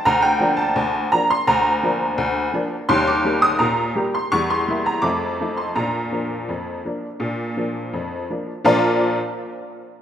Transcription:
X:1
M:2/4
L:1/16
Q:1/4=84
K:Bb
V:1 name="Honky-tonk piano"
b g2 a3 b c' | b6- b z | c' d'2 e' b3 c' | _d' c'2 b =d'3 c' |
b8- | b4 z4 | [B,,F,DFBd]2 z6 |]
V:2 name="Honky-tonk piano"
D,,2 [F,B,D]2 D,,2 [F,B,D]2 | D,,2 [F,B,D]2 D,,2 [F,B,D]2 | [E,,G,]2 [G,B,G]2 B,,2 [G,B,G]2 | [=E,,G,]2 [G,B,=E]2 [F,,A,]2 [F,A,_E]2 |
[B,,D]2 [F,B,D]2 F,,2 [F,B,D]2 | [B,,D]2 [F,B,D]2 F,,2 [F,B,D]2 | z8 |]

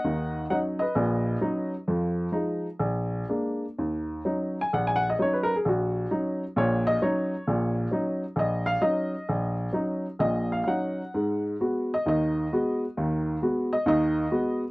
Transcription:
X:1
M:4/4
L:1/16
Q:"Swing" 1/4=131
K:Ebm
V:1 name="Upright piano"
[eg]4 [eg]2 [ce]8 z2 | z16 | z6 z a g a g e d c B A | G4 z4 d2 e2 d4- |
d2 z6 e2 f2 e4- | e2 z6 e2 f2 [fg]4- | [fg]2 z4 e2 e6 z2 | z6 e2 e6 z2 |]
V:2 name="Upright piano" clef=bass
[E,,E,]4 [G,DE]2 z2 [B,,,B,,]4 [G,DE]2 z2 | [F,,F,]4 [F,A,E]2 z2 B,,,4 [A,B,=D]2 z2 | E,,4 [G,DE]2 z2 B,,,4 [G,DE]2 z2 | B,,,4 [G,DE]2 z2 [B,,,B,,]4 [G,DE]2 z2 |
[B,,,B,,]4 [G,DE]2 z2 B,,,4 [G,DE]2 z2 | B,,,4 [G,DE]2 z2 [B,,,B,,]4 [G,DE]2 z2 | [A,,A,]4 [A,CG]2 z2 [E,,E,]4 [A,CG]2 z2 | [E,,E,]4 [A,CG]2 z2 [E,,E,]4 [A,CG]2 z2 |]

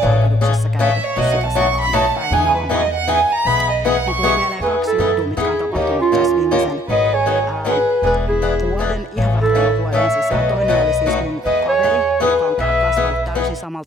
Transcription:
X:1
M:3/4
L:1/16
Q:"Swing" 1/4=158
K:E
V:1 name="Violin"
z8 e2 c2 | (3d2 f2 a2 c'2 b2 a2 f2 | g2 B2 d2 f2 g2 ^a2 | b2 d2 f2 c'4- c' z |
G2 E4 z2 E3- E/2 D/2 | D2 C8 z2 | B2 G4 z2 G4 | G2 E8 z2 |
z2 E4 z2 c4 | B2 B8 z2 | B2 G6 G4 | B8 z4 |]
V:2 name="Clarinet"
z12 | z12 | z12 | z12 |
B2 A4 z2 G3- G/2 F/2 | =G2 =F8 z2 | d2 c4 z2 B4 | B2 G8 z2 |
z2 A4 z2 e4 | d2 d8 z2 | d2 c6 B4 | e8 z4 |]
V:3 name="Steel-string acoustic guitar"
[C,E,A,CG]2 z2 [C,E,A,CG] z3 [C,E,A,CG] z3 | [B,,F,A,DF]2 z2 [B,,F,A,DF] z3 [B,,F,A,DF] z3 | [E,B,DG]2 z2 [E,B,DG] z3 [E,B,DG] z3 | [E,B,DG]2 z2 [E,B,DG] z3 [E,B,DG] z3 |
[E,B,DG]2 z2 [E,B,DG] z3 [E,B,DG] z3 | [D,^A,C=G^A]2 z2 [D,A,CGA] z3 [D,A,CGA] z3 | [D,F,B,DG]2 z2 [D,F,B,DG] z3 [D,F,B,DG] z3 | [E,B,=DG]2 z2 [E,B,DG] z3 [E,B,DG] z3 |
[C,E,A,CG]2 z2 [C,E,A,CG] z3 [C,E,A,CG] z3 | [B,,F,A,DF]2 z2 [B,,F,A,DF] z3 [B,,F,A,DF] z3 | [E,B,DG]2 z2 [E,B,DG] z3 [E,B,DG] z3 | [E,B,DG]2 z2 [E,B,DG] z3 [E,B,DG] z3 |]
V:4 name="Upright bass" clef=bass
A,,,12 | B,,,12 | E,,12 | B,,,12 |
E,,4 F,,4 E,,4 | D,,12 | G,,,12 | E,,,12 |
A,,,12 | B,,,12 | E,,12 | B,,,12 |]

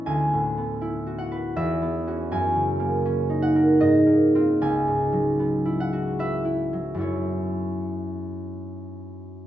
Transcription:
X:1
M:3/4
L:1/8
Q:1/4=77
K:F#m
V:1 name="Harp"
[eg]3 f e2 | g3 f ^d2 | g3 f e2 | c6 |]
V:2 name="Harp"
(3[D,,B,EB] A,, B, (3E F B (3E,, B, [CF] | (3F,, C, ^A, (3C ^D ^A (3G,, A, [^B,^E] | (3C,, G,, F, (3B, E F (3B E F, | [F,,F,B,E]6 |]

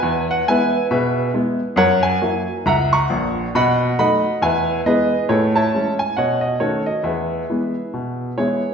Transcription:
X:1
M:4/4
L:1/8
Q:"Swing" 1/4=137
K:E
V:1 name="Grand piano"
[Beg] f [Beg]2 [GBe]2 z2 | [^Acf] g3 [ef^a] [fac']3 | [dfb]2 [dfb]2 [Beg]2 [GBd]2 | [GAc] [cea]2 g [cdf] d [FAc] d |
[GBe]6 [EGc]2 |]
V:2 name="Grand piano" clef=bass
E,,2 [G,B,E]2 B,,2 [G,B,E]2 | F,,2 [F,^A,E]2 C,,2 [^A,,,^A,,]2 | B,,2 [F,A,D]2 E,,2 [E,G,B,]2 | A,,2 [E,G,C]2 B,,2 [D,A,C]2 |
E,,2 [E,G,B,]2 B,,2 [E,G,B,]2 |]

